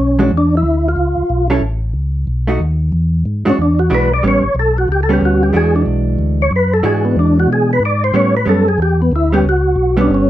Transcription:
0.00 0.30 B1 medium
0.00 0.31 C#4 medium
0.19 0.30 E3 medium
0.19 0.30 G#3 medium
0.19 0.30 D4 medium
0.19 0.30 F#4 medium
0.31 0.63 E2 medium
0.37 0.55 D4 medium
0.57 0.88 E4 medium
0.63 0.95 D2 medium
0.89 1.48 F4 medium
0.96 1.15 C#2 medium
1.17 1.23 C#2 soft
1.29 1.61 B1 medium
1.50 1.61 F#3 medium
1.50 1.61 C#4 medium
1.50 1.61 E4 medium
1.50 1.61 A4 medium
1.62 1.93 A1 medium
1.94 2.26 C#2 medium
2.27 2.59 B1 medium
2.47 2.58 A3 medium
2.47 2.59 D#4 medium
2.47 2.59 F#4 medium
2.60 2.91 D#2 medium
2.92 3.24 E2 medium
3.25 3.44 G#2 medium
3.45 3.53 G#2 soft
3.45 3.56 E3 medium
3.45 3.56 G#3 medium
3.45 3.57 D4 medium
3.45 3.57 F#4 medium
3.50 3.59 C#4 medium
3.58 3.89 E2 medium
3.58 3.80 D4 medium
3.79 3.91 F#4 medium
3.90 4.22 B1 medium
3.90 4.08 E3 medium
3.90 4.09 G#3 medium
3.90 4.09 D4 medium
3.90 4.09 F#4 medium
3.95 4.12 B4 medium
4.13 4.24 D5 loud
4.22 4.42 A1 medium
4.22 4.41 G3 medium
4.22 4.42 B3 medium
4.22 4.42 C#4 medium
4.28 4.56 C#5 medium
4.43 4.49 A1 soft
4.55 4.87 B1 medium
4.59 4.77 A4 medium
4.78 4.89 F#4 medium
4.88 5.20 C#2 medium
4.88 5.01 G4 medium
5.03 5.12 A4 medium
5.09 5.51 G3 medium
5.09 5.52 B3 medium
5.09 5.52 C#4 medium
5.13 5.22 G4 medium
5.21 5.53 D2 medium
5.25 5.43 F#4 medium
5.43 5.54 G4 medium
5.53 5.85 E2 medium
5.53 6.44 E3 medium
5.53 6.44 G#3 medium
5.53 6.44 D4 medium
5.53 6.44 F#4 medium
5.53 5.75 G#4 medium
5.76 5.83 D4 medium
5.86 6.18 B1 medium
6.19 6.50 D2 medium
6.42 6.52 C#5 medium
6.51 6.83 F#2 medium
6.56 6.74 B4 medium
6.74 6.84 A4 medium
6.83 7.16 G#2 medium
6.83 7.74 E3 medium
6.83 7.74 G#3 medium
6.83 7.75 D4 medium
6.83 7.74 F#4 medium
6.83 7.05 G#4 medium
7.05 7.16 B3 medium
7.16 7.48 E2 medium
7.16 7.38 D4 medium
7.40 7.50 F#4 medium
7.47 7.80 B2 medium
7.53 7.71 G#4 medium
7.73 7.83 B4 medium
7.80 8.12 G#2 medium
7.85 8.03 D5 medium
8.04 8.15 C5 medium
8.13 8.46 A2 medium
8.13 8.32 G3 medium
8.13 8.33 B3 medium
8.13 8.33 C#4 medium
8.13 8.35 C#5 medium
8.37 8.48 B4 medium
8.45 8.78 F#2 medium
8.45 8.65 G3 medium
8.45 8.65 B3 medium
8.45 8.66 C#4 medium
8.45 8.68 A4 medium
8.68 8.80 G#4 loud
8.78 9.11 E2 medium
8.78 9.01 G4 medium
9.02 9.13 B3 medium
9.12 9.44 D2 medium
9.12 9.34 E4 medium
9.32 9.44 G3 medium
9.32 9.44 B3 medium
9.32 9.44 C#4 medium
9.32 9.45 G4 loud
9.44 9.76 C#2 loud
9.49 9.96 F#4 medium
9.76 10.08 B1 medium
9.97 10.29 G3 medium
9.97 10.29 B3 medium
9.97 10.29 C#4 medium
10.01 10.11 D4 medium
10.09 10.29 G1 medium
10.14 10.29 C#4 medium

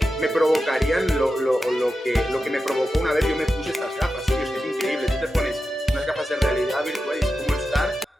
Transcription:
0.01 0.28 E4 medium
0.01 0.56 A4 medium
0.01 0.28 A4 medium
0.01 0.28 B4 medium
0.01 0.26 E5 medium
0.01 kick loud
0.01 shaker medium
0.18 shaker soft
0.27 0.54 E4 soft
0.27 0.54 A4 soft
0.27 0.55 E5 soft
0.27 shaker soft
0.45 shaker soft
0.46 shaker soft
0.53 0.82 E4 medium
0.53 1.33 A4 medium
0.53 0.81 B4 medium
0.53 0.80 E5 medium
0.53 finger snap medium
0.53 shaker medium
0.73 shaker soft
0.81 1.07 E4 soft
0.81 1.09 A4 soft
0.81 1.08 E5 soft
0.81 kick medium
0.81 shaker soft
0.99 shaker soft
1.08 1.62 E4 medium
1.08 1.62 A4 medium
1.08 1.61 B4 medium
1.08 1.63 E5 medium
1.08 kick medium
1.08 shaker medium
1.25 shaker soft
1.33 1.63 G4 medium
1.33 shaker soft
1.52 shaker soft
1.61 2.15 E4 medium
1.61 2.16 A4 medium
1.61 2.15 B4 medium
1.61 2.17 B4 medium
1.61 2.17 E5 medium
1.61 finger snap loud
1.61 shaker medium
1.79 shaker soft
1.88 shaker soft
2.05 shaker soft
2.15 2.42 E4 medium
2.15 2.42 G4 medium
2.15 2.66 G4 medium
2.15 2.41 B4 medium
2.15 2.40 E5 medium
2.15 kick medium
2.15 shaker medium
2.31 shaker soft
2.41 2.68 E4 soft
2.41 2.68 B4 soft
2.41 2.68 E5 soft
2.41 shaker soft
2.59 shaker soft
2.68 2.95 E4 medium
2.68 2.95 G4 medium
2.68 3.20 A4 medium
2.68 2.96 B4 medium
2.68 2.94 E5 medium
2.68 finger snap medium
2.68 shaker medium
2.86 shaker soft
2.95 3.21 E4 soft
2.95 3.22 B4 soft
2.95 3.22 E5 soft
2.95 kick medium
2.95 shaker soft
3.11 shaker soft
3.21 3.75 E4 medium
3.21 3.74 G4 medium
3.21 3.75 B4 medium
3.21 3.67 B4 medium
3.21 3.76 E5 medium
3.21 kick medium
3.21 shaker medium
3.38 shaker soft
3.48 kick medium
3.48 shaker soft
3.65 4.04 G4 medium
3.65 shaker soft
3.75 4.28 E4 medium
3.75 4.27 G4 medium
3.75 4.29 B4 medium
3.75 4.30 E5 medium
3.75 finger snap loud
3.75 shaker medium
3.92 shaker soft
4.01 4.30 B4 medium
4.01 kick medium
4.01 shaker soft
4.18 shaker soft
4.28 4.55 C4 medium
4.28 4.55 G4 medium
4.28 kick loud
4.28 shaker medium
4.29 4.55 E4 medium
4.29 4.84 G4 medium
4.29 4.52 C5 medium
4.29 shaker medium
4.45 shaker soft
4.54 4.81 C4 soft
4.54 4.82 E4 soft
4.54 4.81 C5 medium
4.54 shaker soft
4.73 shaker soft
4.81 5.09 C4 medium
4.81 5.08 G4 medium
4.81 finger snap loud
4.81 shaker medium
4.83 5.08 E4 medium
4.83 5.07 C5 medium
4.83 5.10 D5 medium
4.83 shaker medium
4.99 shaker soft
5.08 5.36 E4 soft
5.08 5.35 C5 soft
5.08 kick medium
5.08 shaker soft
5.10 5.36 C4 soft
5.10 5.18 E5 medium
5.10 shaker soft
5.25 shaker soft
5.35 6.39 D4 medium
5.35 6.39 F#4 medium
5.35 5.89 B4 medium
5.35 6.39 D5 medium
5.35 6.13 D5 medium
5.35 kick medium
5.35 shaker medium
5.52 shaker soft
5.62 shaker soft
5.79 shaker soft
5.88 kick loud
5.88 crash medium
6.16 6.71 D5 medium
6.41 6.95 E4 medium
6.41 6.95 F#4 medium
6.41 6.94 A4 medium
6.41 6.95 D5 medium
6.41 kick loud
6.41 shaker medium
6.57 shaker soft
6.70 7.23 B4 medium
6.70 shaker soft
6.85 shaker medium
6.85 shaker soft
6.94 7.22 E4 medium
6.94 7.22 F#4 medium
6.94 7.21 A4 medium
6.94 7.20 D5 medium
6.94 finger snap medium
6.94 shaker medium
7.13 shaker soft
7.22 7.48 E4 soft
7.22 7.49 F#4 soft
7.22 7.48 C5 medium
7.22 7.48 D5 medium
7.22 kick medium
7.22 shaker soft
7.38 shaker soft
7.48 7.76 E4 medium
7.48 7.76 F#4 medium
7.48 7.75 A4 medium
7.48 7.76 C5 medium
7.48 7.74 D5 medium
7.48 kick medium
7.48 shaker medium
7.66 shaker soft
7.75 8.02 E4 soft
7.75 8.03 F#4 soft
7.75 8.02 D5 soft
7.75 8.04 D5 loud
7.75 kick medium
7.75 shaker soft
7.92 shaker soft

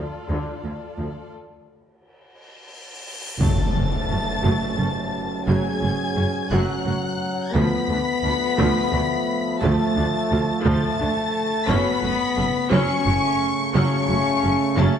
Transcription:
0.00 1.30 F4 medium
0.00 1.30 A4 soft
0.00 1.30 D5 soft
0.29 0.37 D2 medium
0.29 0.62 D3 medium
0.64 0.72 D2 soft
0.64 0.72 A3 soft
0.98 1.06 D2 soft
0.98 1.07 F3 soft
1.33 cymbal swell soft
3.39 3.48 F#1 medium
3.39 3.48 F#2 medium
3.39 7.49 F#3 medium
3.39 3.73 F#3 medium
3.39 5.43 A3 medium
3.39 3.73 A3 medium
3.39 7.50 C#4 medium
3.39 5.44 A5 medium
3.39 5.44 A6 loud
3.39 impact medium
3.75 3.84 F#1 medium
3.75 3.83 F#2 medium
3.75 3.83 A3 medium
3.75 3.83 C#4 medium
4.09 4.18 F#1 medium
4.09 4.17 F#2 medium
4.09 4.18 C#4 medium
4.09 4.18 F#4 medium
4.43 4.52 F#1 medium
4.43 4.51 F#2 medium
4.43 4.76 F#3 medium
4.43 4.76 A3 medium
4.77 4.87 F#1 medium
4.77 4.85 F#2 medium
4.77 4.86 A3 medium
4.77 4.86 C#4 medium
5.47 5.56 F#1 medium
5.47 5.55 F#2 medium
5.47 5.80 F#3 medium
5.47 5.80 A3 medium
5.47 6.49 G#4 medium
5.47 6.49 G#5 medium
5.47 6.49 G#6 loud
5.82 5.90 F#1 medium
5.82 5.90 F#2 medium
5.82 5.90 A3 medium
5.82 5.90 C#4 medium
6.16 6.25 F#1 medium
6.16 6.24 F#2 medium
6.16 6.24 C#4 medium
6.16 6.24 F#4 medium
6.49 6.59 F#1 medium
6.49 6.59 F#2 loud
6.49 7.54 F#3 medium
6.49 6.83 F#3 medium
6.49 6.83 A3 medium
6.49 7.54 F#5 medium
6.49 7.55 F#6 loud
6.85 6.94 F#1 medium
6.85 6.93 F#2 medium
6.85 6.94 A3 medium
6.85 6.94 C#4 medium
7.53 7.62 D2 medium
7.53 7.63 D2 loud
7.53 11.51 F3 medium
7.53 7.87 F3 medium
7.53 11.51 A3 medium
7.53 7.87 A3 medium
7.53 9.61 B3 loud
7.53 9.58 B5 loud
7.53 9.61 B6 loud
7.89 7.97 D2 medium
7.89 7.98 D2 medium
7.89 7.97 A3 medium
7.89 7.98 D4 medium
8.23 8.31 D2 medium
8.23 8.32 D2 medium
8.23 8.32 D4 medium
8.23 8.32 F4 medium
8.58 8.66 D2 loud
8.58 8.90 F3 loud
8.58 8.90 A3 medium
8.92 9.00 D2 medium
8.92 9.01 D2 medium
8.92 9.00 A3 medium
8.92 9.00 D4 medium
9.61 9.70 D2 loud
9.61 9.94 F3 medium
9.61 10.63 A3 loud
9.61 9.94 A3 loud
9.61 10.63 A5 loud
9.61 10.62 A6 loud
9.96 10.04 D2 medium
9.96 10.05 D2 medium
9.96 10.05 A3 medium
9.96 10.05 D4 medium
10.31 10.39 D2 medium
10.31 10.40 D2 medium
10.31 10.39 D4 medium
10.31 10.39 F4 medium
10.64 10.73 D2 loud
10.64 10.97 F3 loud
10.64 10.96 A3 loud
10.64 11.67 A3 loud
10.64 11.66 A5 loud
10.64 11.66 A6 loud
10.99 11.08 D2 medium
10.99 11.07 A3 medium
10.99 11.07 D4 medium
11.67 11.77 F#1 loud
11.67 11.76 F#2 loud
11.67 14.99 C#3 loud
11.67 12.00 F#3 loud
11.67 14.99 A3 loud
11.67 12.72 B3 loud
11.67 12.00 C#4 loud
11.67 12.72 B5 loud
11.67 12.71 B6 loud
12.02 12.11 F#1 medium
12.02 12.10 F#2 medium
12.02 12.11 A3 medium
12.02 12.11 F#4 medium
12.36 12.46 F#1 medium
12.36 12.44 F#2 medium
12.36 12.45 C#4 medium
12.36 12.45 A4 medium
12.71 12.80 F#1 loud
12.71 12.80 F#2 loud
12.71 13.03 F#3 loud
12.71 13.03 C#4 loud
12.71 13.58 C#4 loud
12.71 13.73 C#6 loud
12.71 13.74 C#7 loud
13.05 13.14 F#1 medium
13.05 13.14 F#2 medium
13.05 13.13 A3 medium
13.05 13.13 F#4 medium
13.74 13.84 F#1 loud
13.74 13.83 F#2 medium
13.74 14.07 F#3 loud
13.74 14.07 C#4 loud
13.74 14.77 C#4 loud
13.74 14.76 C#6 loud
13.74 14.77 C#7 loud
14.09 14.17 F#1 medium
14.09 14.17 F#2 medium
14.09 14.17 A3 medium
14.09 14.17 F#4 medium
14.43 14.52 F#1 medium
14.43 14.51 F#2 medium
14.43 14.52 C#4 medium
14.43 14.52 A4 medium
14.77 14.86 F#1 loud
14.77 14.85 F#2 loud
14.77 14.99 F#3 loud
14.77 14.99 A3 medium
14.77 14.99 C#4 loud
14.77 14.99 A5 loud
14.77 14.99 A6 loud

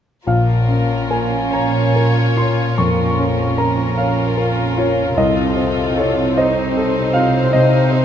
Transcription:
0.26 2.73 A#1 soft
0.26 5.14 A#2 soft
0.26 2.73 C#4 soft
0.26 3.94 F4 soft
0.26 1.49 A#4 soft
0.26 1.08 F5 soft
0.68 1.37 C#4 soft
1.11 1.79 A#4 soft
1.11 1.51 G#5 soft
1.52 2.77 C#5 soft
1.52 2.21 C#5 soft
1.52 2.33 A#5 soft
1.96 2.62 A#4 soft
2.37 3.02 F4 soft
2.37 2.75 C6 soft
2.77 3.43 F2 soft
2.77 5.13 C#4 soft
2.77 5.17 A#4 soft
2.77 3.54 C#6 soft
3.18 3.82 C#4 soft
3.58 4.22 A#4 soft
3.58 3.95 A#5 soft
3.96 5.14 F4 soft
3.96 4.62 C#5 soft
3.96 4.74 F5 soft
4.37 5.01 A#4 soft
4.77 5.18 F4 soft
4.77 5.15 C#5 soft
5.17 7.49 C2 soft
5.17 8.05 C3 soft
5.17 8.05 C4 soft
5.17 6.35 F4 soft
5.17 6.37 A4 soft
5.17 5.93 D#5 medium
5.56 6.21 C4 soft
5.97 6.60 A4 soft
5.97 6.34 C#5 soft
6.37 7.53 D#4 soft
6.37 8.05 C5 soft
6.37 6.99 C5 soft
6.37 7.11 D#5 medium
6.77 7.38 A4 soft
7.14 7.77 F4 soft
7.14 7.50 F5 medium
7.53 8.05 C3 soft
7.53 8.05 D#4 soft
7.53 8.05 D#5 medium
7.92 8.05 C4 soft

